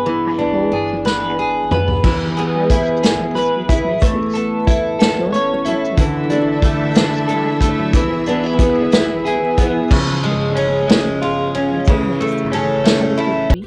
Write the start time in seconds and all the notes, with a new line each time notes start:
Already playing: D4 G#4 B4
0.06 E3 B3
0.39 B3 D4
0.72 D4 G#4
1.05 B3 B4, snare
1.39 G#4
1.71 B3 B4, mid tom
1.88 floor tom
2.04 E3, kick, crash
2.37 B3 G#4, closed hi-hat
2.70 E4 G#4, kick, closed hi-hat
3.03 B3 G#4, snare, closed hi-hat
3.35 E4 B4, closed hi-hat
3.69 E4 G#4, kick, closed hi-hat
4.02 E3 A3, kick, closed hi-hat
4.34 B3 A4, closed hi-hat
4.67 E4 A4, kick, closed hi-hat
4.99 B3 A4, snare, closed hi-hat
5.33 C#4 C#5, closed hi-hat
5.65 E4 A4, closed hi-hat
5.97 D3 E3 D4 E4 A4 E5, kick, closed hi-hat
6.30 A3 D4, closed hi-hat
6.62 A3 A4, kick, closed hi-hat
6.95 A3 D4, snare, closed hi-hat
7.28 D4 A4, closed hi-hat
7.61 A3 A4, kick, closed hi-hat
7.93 E3 B3 G#4, kick, closed hi-hat
8.26 B3 D4, closed hi-hat
8.44 E4
8.59 B3 G#4, kick, closed hi-hat
8.92 B3 E4, snare, closed hi-hat
9.25 E4 G#4, closed hi-hat
9.58 B3 G#4, kick, closed hi-hat
9.91 C#3 F3, kick, crash
10.23 G#3, ride
10.55 C#4 G#4, ride
10.88 G#3 C#4, snare, ride
11.22 F4 G#4, ride
11.54 C#4, ride
11.87 C#3 E3, kick, ride
12.20 A3, ride
12.52 C#4 A4, ride
12.84 A3 C#4, snare, ride
13.17 E4 A4, ride
13.50 C#4, kick, ride